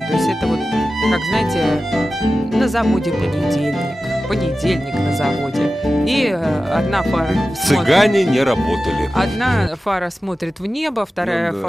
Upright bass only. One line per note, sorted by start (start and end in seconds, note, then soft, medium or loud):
0.00 0.23 A1 loud
0.41 1.13 D2 medium
1.31 2.03 G1 medium
2.20 2.93 D2 loud
3.11 3.84 G1 medium
4.01 4.74 C2 medium
4.92 5.65 G1 medium
5.83 6.31 D2 medium
6.43 6.67 G1 medium
6.73 7.46 C2 medium
7.63 8.36 G1 medium
8.54 9.27 C#2 medium
9.45 9.67 G1 medium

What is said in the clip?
То есть это вот, как знаете, на заводе понедельник, понедельник на заводе. И э, одна фара смотрит... Цыгане не работали. Одна фара смотрит в небо, вторая Ну да.